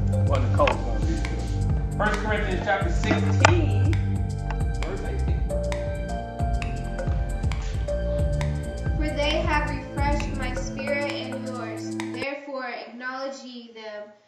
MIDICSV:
0, 0, Header, 1, 6, 480
1, 0, Start_track
1, 0, Tempo, 447761
1, 1819, Time_signature, 4, 2, 24, 8
1, 13113, End_track
2, 0, Start_track
2, 0, Title_t, "Synth texture"
2, 0, Program_c, 0, 99
2, 0, Note_on_c, 0, 79, 86
2, 13113, Note_off_c, 0, 79, 0
2, 13113, End_track
3, 0, Start_track
3, 0, Title_t, "Kalimba"
3, 0, Program_c, 1, 108
3, 139, Note_on_c, 1, 72, 88
3, 619, Note_off_c, 1, 72, 0
3, 5899, Note_on_c, 1, 74, 86
3, 6154, Note_off_c, 1, 74, 0
3, 6532, Note_on_c, 1, 77, 96
3, 6780, Note_off_c, 1, 77, 0
3, 6852, Note_on_c, 1, 77, 94
3, 7336, Note_off_c, 1, 77, 0
3, 8448, Note_on_c, 1, 74, 94
3, 8778, Note_off_c, 1, 74, 0
3, 13113, End_track
4, 0, Start_track
4, 0, Title_t, "Ambient pad"
4, 0, Program_c, 2, 92
4, 0, Note_on_c, 2, 55, 72
4, 0, Note_on_c, 2, 62, 87
4, 0, Note_on_c, 2, 69, 94
4, 0, Note_on_c, 2, 70, 90
4, 0, Note_on_c, 2, 77, 76
4, 5657, Note_off_c, 2, 55, 0
4, 5657, Note_off_c, 2, 70, 0
4, 5658, Note_on_c, 2, 46, 84
4, 5757, Note_on_c, 2, 58, 79
4, 6186, Note_on_c, 2, 74, 87
4, 6344, Note_on_c, 2, 72, 89
4, 6356, Note_off_c, 2, 62, 0
4, 7218, Note_off_c, 2, 77, 0
4, 9497, Note_off_c, 2, 58, 0
4, 9499, Note_off_c, 2, 46, 0
4, 9501, Note_on_c, 2, 45, 75
4, 9843, Note_on_c, 2, 57, 89
4, 9857, Note_on_c, 2, 64, 84
4, 10457, Note_off_c, 2, 74, 0
4, 10828, Note_on_c, 2, 76, 79
4, 11057, Note_off_c, 2, 69, 0
4, 13113, Note_off_c, 2, 45, 0
4, 13113, Note_off_c, 2, 57, 0
4, 13113, Note_off_c, 2, 64, 0
4, 13113, Note_off_c, 2, 72, 0
4, 13113, Note_off_c, 2, 76, 0
4, 13113, End_track
5, 0, Start_track
5, 0, Title_t, "Detuned saw bass"
5, 0, Program_c, 3, 39
5, 0, Note_on_c, 3, 43, 94
5, 605, Note_off_c, 3, 43, 0
5, 618, Note_on_c, 3, 31, 98
5, 1098, Note_on_c, 3, 34, 105
5, 1114, Note_off_c, 3, 31, 0
5, 1567, Note_off_c, 3, 34, 0
5, 1583, Note_on_c, 3, 31, 83
5, 1807, Note_off_c, 3, 31, 0
5, 1820, Note_on_c, 3, 31, 101
5, 2768, Note_off_c, 3, 31, 0
5, 3017, Note_on_c, 3, 31, 86
5, 3244, Note_off_c, 3, 31, 0
5, 3253, Note_on_c, 3, 43, 90
5, 4445, Note_off_c, 3, 43, 0
5, 4458, Note_on_c, 3, 31, 95
5, 4937, Note_on_c, 3, 34, 99
5, 4953, Note_off_c, 3, 31, 0
5, 5171, Note_off_c, 3, 34, 0
5, 5177, Note_on_c, 3, 26, 83
5, 5416, Note_on_c, 3, 36, 84
5, 5433, Note_off_c, 3, 26, 0
5, 5644, Note_off_c, 3, 36, 0
5, 5657, Note_on_c, 3, 34, 97
5, 6607, Note_off_c, 3, 34, 0
5, 6863, Note_on_c, 3, 34, 86
5, 7087, Note_off_c, 3, 34, 0
5, 7099, Note_on_c, 3, 29, 86
5, 8288, Note_off_c, 3, 29, 0
5, 8302, Note_on_c, 3, 34, 99
5, 8780, Note_on_c, 3, 38, 103
5, 8796, Note_off_c, 3, 34, 0
5, 9248, Note_off_c, 3, 38, 0
5, 9261, Note_on_c, 3, 34, 86
5, 9486, Note_off_c, 3, 34, 0
5, 9499, Note_on_c, 3, 33, 98
5, 10448, Note_off_c, 3, 33, 0
5, 10696, Note_on_c, 3, 33, 86
5, 10923, Note_off_c, 3, 33, 0
5, 10937, Note_on_c, 3, 28, 92
5, 11418, Note_off_c, 3, 28, 0
5, 13113, End_track
6, 0, Start_track
6, 0, Title_t, "Drums"
6, 139, Note_on_c, 9, 69, 75
6, 246, Note_off_c, 9, 69, 0
6, 288, Note_on_c, 9, 36, 114
6, 288, Note_on_c, 9, 82, 58
6, 377, Note_on_c, 9, 26, 112
6, 395, Note_off_c, 9, 36, 0
6, 396, Note_off_c, 9, 82, 0
6, 484, Note_off_c, 9, 26, 0
6, 618, Note_on_c, 9, 36, 67
6, 618, Note_on_c, 9, 69, 64
6, 725, Note_off_c, 9, 36, 0
6, 726, Note_off_c, 9, 69, 0
6, 769, Note_on_c, 9, 82, 55
6, 876, Note_off_c, 9, 82, 0
6, 1098, Note_on_c, 9, 36, 116
6, 1099, Note_on_c, 9, 69, 67
6, 1205, Note_off_c, 9, 36, 0
6, 1206, Note_off_c, 9, 69, 0
6, 1251, Note_on_c, 9, 82, 58
6, 1339, Note_on_c, 9, 26, 113
6, 1358, Note_off_c, 9, 82, 0
6, 1446, Note_off_c, 9, 26, 0
6, 1491, Note_on_c, 9, 82, 49
6, 1580, Note_on_c, 9, 69, 61
6, 1599, Note_off_c, 9, 82, 0
6, 1687, Note_off_c, 9, 69, 0
6, 1729, Note_on_c, 9, 82, 59
6, 1819, Note_on_c, 9, 36, 122
6, 1836, Note_off_c, 9, 82, 0
6, 1926, Note_off_c, 9, 36, 0
6, 2056, Note_on_c, 9, 69, 73
6, 2164, Note_off_c, 9, 69, 0
6, 2209, Note_on_c, 9, 82, 57
6, 2295, Note_on_c, 9, 26, 116
6, 2316, Note_off_c, 9, 82, 0
6, 2403, Note_off_c, 9, 26, 0
6, 2449, Note_on_c, 9, 36, 65
6, 2538, Note_on_c, 9, 69, 61
6, 2556, Note_off_c, 9, 36, 0
6, 2645, Note_off_c, 9, 69, 0
6, 2691, Note_on_c, 9, 82, 57
6, 2798, Note_off_c, 9, 82, 0
6, 3017, Note_on_c, 9, 69, 67
6, 3018, Note_on_c, 9, 36, 113
6, 3124, Note_off_c, 9, 69, 0
6, 3125, Note_off_c, 9, 36, 0
6, 3166, Note_on_c, 9, 82, 53
6, 3255, Note_on_c, 9, 26, 108
6, 3273, Note_off_c, 9, 82, 0
6, 3363, Note_off_c, 9, 26, 0
6, 3409, Note_on_c, 9, 82, 49
6, 3496, Note_on_c, 9, 69, 58
6, 3516, Note_off_c, 9, 82, 0
6, 3603, Note_off_c, 9, 69, 0
6, 3647, Note_on_c, 9, 77, 50
6, 3647, Note_on_c, 9, 82, 57
6, 3736, Note_on_c, 9, 36, 116
6, 3754, Note_off_c, 9, 77, 0
6, 3754, Note_off_c, 9, 82, 0
6, 3843, Note_off_c, 9, 36, 0
6, 3976, Note_on_c, 9, 69, 72
6, 4083, Note_off_c, 9, 69, 0
6, 4125, Note_on_c, 9, 82, 56
6, 4129, Note_on_c, 9, 36, 113
6, 4215, Note_on_c, 9, 26, 114
6, 4232, Note_off_c, 9, 82, 0
6, 4236, Note_off_c, 9, 36, 0
6, 4323, Note_off_c, 9, 26, 0
6, 4456, Note_on_c, 9, 69, 63
6, 4459, Note_on_c, 9, 36, 66
6, 4563, Note_off_c, 9, 69, 0
6, 4566, Note_off_c, 9, 36, 0
6, 4608, Note_on_c, 9, 82, 53
6, 4698, Note_off_c, 9, 82, 0
6, 4698, Note_on_c, 9, 82, 32
6, 4805, Note_off_c, 9, 82, 0
6, 4936, Note_on_c, 9, 69, 69
6, 4938, Note_on_c, 9, 36, 109
6, 5043, Note_off_c, 9, 69, 0
6, 5046, Note_off_c, 9, 36, 0
6, 5086, Note_on_c, 9, 82, 54
6, 5173, Note_on_c, 9, 26, 117
6, 5193, Note_off_c, 9, 82, 0
6, 5281, Note_off_c, 9, 26, 0
6, 5323, Note_on_c, 9, 82, 47
6, 5415, Note_on_c, 9, 69, 59
6, 5430, Note_off_c, 9, 82, 0
6, 5522, Note_off_c, 9, 69, 0
6, 5564, Note_on_c, 9, 82, 54
6, 5659, Note_on_c, 9, 36, 113
6, 5672, Note_off_c, 9, 82, 0
6, 5767, Note_off_c, 9, 36, 0
6, 5894, Note_on_c, 9, 69, 77
6, 6001, Note_off_c, 9, 69, 0
6, 6046, Note_on_c, 9, 82, 52
6, 6134, Note_on_c, 9, 26, 111
6, 6153, Note_off_c, 9, 82, 0
6, 6241, Note_off_c, 9, 26, 0
6, 6292, Note_on_c, 9, 36, 60
6, 6377, Note_on_c, 9, 69, 68
6, 6399, Note_off_c, 9, 36, 0
6, 6485, Note_off_c, 9, 69, 0
6, 6528, Note_on_c, 9, 82, 52
6, 6635, Note_off_c, 9, 82, 0
6, 6859, Note_on_c, 9, 69, 69
6, 6861, Note_on_c, 9, 36, 104
6, 6966, Note_off_c, 9, 69, 0
6, 6968, Note_off_c, 9, 36, 0
6, 7009, Note_on_c, 9, 82, 51
6, 7098, Note_on_c, 9, 26, 111
6, 7116, Note_off_c, 9, 82, 0
6, 7206, Note_off_c, 9, 26, 0
6, 7251, Note_on_c, 9, 82, 45
6, 7338, Note_on_c, 9, 69, 64
6, 7358, Note_off_c, 9, 82, 0
6, 7445, Note_off_c, 9, 69, 0
6, 7490, Note_on_c, 9, 77, 50
6, 7490, Note_on_c, 9, 82, 52
6, 7582, Note_on_c, 9, 36, 121
6, 7597, Note_off_c, 9, 77, 0
6, 7597, Note_off_c, 9, 82, 0
6, 7689, Note_off_c, 9, 36, 0
6, 7821, Note_on_c, 9, 69, 78
6, 7928, Note_off_c, 9, 69, 0
6, 7968, Note_on_c, 9, 82, 50
6, 7973, Note_on_c, 9, 36, 109
6, 8058, Note_on_c, 9, 26, 111
6, 8075, Note_off_c, 9, 82, 0
6, 8080, Note_off_c, 9, 36, 0
6, 8165, Note_off_c, 9, 26, 0
6, 8297, Note_on_c, 9, 69, 69
6, 8302, Note_on_c, 9, 36, 60
6, 8404, Note_off_c, 9, 69, 0
6, 8409, Note_off_c, 9, 36, 0
6, 8450, Note_on_c, 9, 82, 51
6, 8557, Note_off_c, 9, 82, 0
6, 8779, Note_on_c, 9, 69, 78
6, 8781, Note_on_c, 9, 36, 105
6, 8886, Note_off_c, 9, 69, 0
6, 8888, Note_off_c, 9, 36, 0
6, 8929, Note_on_c, 9, 82, 55
6, 9018, Note_on_c, 9, 26, 106
6, 9036, Note_off_c, 9, 82, 0
6, 9125, Note_off_c, 9, 26, 0
6, 9168, Note_on_c, 9, 82, 43
6, 9257, Note_on_c, 9, 69, 67
6, 9275, Note_off_c, 9, 82, 0
6, 9364, Note_off_c, 9, 69, 0
6, 9408, Note_on_c, 9, 82, 54
6, 9500, Note_on_c, 9, 36, 111
6, 9516, Note_off_c, 9, 82, 0
6, 9607, Note_off_c, 9, 36, 0
6, 9736, Note_on_c, 9, 69, 81
6, 9844, Note_off_c, 9, 69, 0
6, 9888, Note_on_c, 9, 82, 53
6, 9976, Note_on_c, 9, 26, 104
6, 9995, Note_off_c, 9, 82, 0
6, 10083, Note_off_c, 9, 26, 0
6, 10130, Note_on_c, 9, 36, 60
6, 10217, Note_on_c, 9, 69, 70
6, 10237, Note_off_c, 9, 36, 0
6, 10324, Note_off_c, 9, 69, 0
6, 10370, Note_on_c, 9, 82, 56
6, 10477, Note_off_c, 9, 82, 0
6, 10696, Note_on_c, 9, 69, 75
6, 10697, Note_on_c, 9, 36, 102
6, 10803, Note_off_c, 9, 69, 0
6, 10805, Note_off_c, 9, 36, 0
6, 10850, Note_on_c, 9, 82, 56
6, 10938, Note_on_c, 9, 26, 108
6, 10957, Note_off_c, 9, 82, 0
6, 11045, Note_off_c, 9, 26, 0
6, 11087, Note_on_c, 9, 82, 45
6, 11175, Note_on_c, 9, 69, 67
6, 11194, Note_off_c, 9, 82, 0
6, 11282, Note_off_c, 9, 69, 0
6, 11325, Note_on_c, 9, 77, 55
6, 11325, Note_on_c, 9, 82, 55
6, 11433, Note_off_c, 9, 77, 0
6, 11433, Note_off_c, 9, 82, 0
6, 11566, Note_on_c, 9, 77, 37
6, 11657, Note_off_c, 9, 77, 0
6, 11657, Note_on_c, 9, 69, 78
6, 11657, Note_on_c, 9, 77, 67
6, 11764, Note_off_c, 9, 69, 0
6, 11764, Note_off_c, 9, 77, 0
6, 11806, Note_on_c, 9, 82, 54
6, 11897, Note_on_c, 9, 26, 103
6, 11913, Note_off_c, 9, 82, 0
6, 12004, Note_off_c, 9, 26, 0
6, 12046, Note_on_c, 9, 82, 33
6, 12138, Note_on_c, 9, 69, 73
6, 12138, Note_on_c, 9, 77, 40
6, 12153, Note_off_c, 9, 82, 0
6, 12245, Note_off_c, 9, 69, 0
6, 12245, Note_off_c, 9, 77, 0
6, 12289, Note_on_c, 9, 82, 58
6, 12379, Note_off_c, 9, 82, 0
6, 12379, Note_on_c, 9, 82, 32
6, 12486, Note_off_c, 9, 82, 0
6, 12620, Note_on_c, 9, 69, 74
6, 12727, Note_off_c, 9, 69, 0
6, 12771, Note_on_c, 9, 82, 58
6, 12862, Note_on_c, 9, 26, 99
6, 12878, Note_off_c, 9, 82, 0
6, 12970, Note_off_c, 9, 26, 0
6, 13015, Note_on_c, 9, 37, 53
6, 13015, Note_on_c, 9, 82, 46
6, 13113, Note_off_c, 9, 37, 0
6, 13113, Note_off_c, 9, 82, 0
6, 13113, End_track
0, 0, End_of_file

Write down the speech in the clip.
well, Nicole's going to read it to us. 1 Corinthians chapter 16, verse 18. For they have refreshed my spirit and yours. Therefore, acknowledge ye them